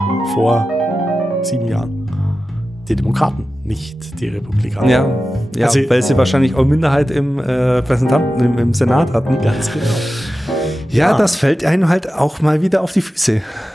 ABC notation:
X:1
M:4/4
L:1/16
Q:"Swing" 1/4=148
K:Ab
V:1 name="Grand piano"
c' b a _g =g B e g f g e =d _d3 z | z16 | z12 z2 [A,DE_GB]2- | [A,DE_GB]4 z6 [A,DEGB]2 z4 |
z12 z2 [A,CEGB]2- | [A,CEGB]4 z2 [A,EFGc]2 z2 [A,EFGc]6 | [B,DFAc]2 z4 [B,EFGd]2 z8 |]
V:2 name="Grand piano" clef=bass
[G,B,C]8 [F,G,D]8 | z16 | z16 | z16 |
z16 | z16 | z16 |]
V:3 name="Upright bass" clef=bass
z16 | A,,,4 G,,,2 z2 B,,,4 C,,4 | D,,4 E,,4 (3F,,2 D,,2 _C,,2 (3A,,2 F,,2 D,,2 | _G,,4 B,,4 A,,4 G,,4 |
E,,4 _C,,2 z2 =C,,4 B,,,2 z2 | A,,,4 G,,,4 F,,,4 A,,,2 z2 | B,,,4 D,,2 z2 (3E,,2 D,,2 B,,,2 F,,4 |]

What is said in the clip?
vor sieben Jahren? Die Demokraten, nicht die Republikaner. ja, ja, Also- weil sie wahrscheinlich auch Minderheit im äh, Präsentanten, im, im Senat hatten. Ganz genau. Ja, Ja. das fällt einem halt auch mal wieder auf die Füße.